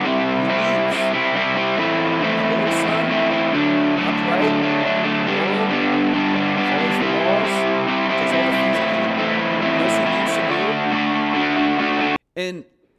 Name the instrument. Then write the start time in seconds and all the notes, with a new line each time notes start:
overdriven electric guitar
0.05 C3 G3 C4 E4
0.48 C3 G3 C4 E4
0.92 C3 G3 C4 E4
1.14 G3 C4 E4
1.35 C3 G3 C4 E4
1.56 G3 C4 E4
1.77 A2 E3 A3 C4 E4
2.22 E3 A3 C4 E4
2.65 A2 E3 A3 C4 E4
2.86 A3 C4 E4
3.09 E3 A3 C4 E4
3.31 A3 C4 E4
3.53 D3 F#3 A3 D4
3.96 D3 F#3 A3 D4
4.40 D3 F#3 A3 D4
4.61 F#3 A3 D4
4.83 D3 F#3 A3 D4
5.04 F#3 A3 D4
5.26 G2 D3 G3 B3 D4
5.70 D3 G3 B3 D4
6.13 G2 D3 G3 B3 D4
6.35 G3 B3 D4
6.57 D3 G3 B3 D4
6.78 G3 B3 D4
7.00 C3 G3 C4 E4
7.44 C3 G3 C4 E4
7.88 C3 G3 C4 E4
8.09 G3 C4 E4
8.30 C3 G3 C4 E4
8.52 G3 C4 E4
8.73 A2 E3 A3 C4 E4
9.17 E3 A3 C4 E4
9.61 A2 E3 A3 C4 E4
9.83 A3 C4 E4
10.05 E3 A3 C4 E4
10.27 A3 C4 E4
10.49 D3 A3 D4 F#4
10.91 D3 A3 D4 F#4
11.34 D3 A3 D4 F#4
11.56 A3 D4 F#4
11.78 D3 A3 D4 F#4
11.99 A3 D4 F#4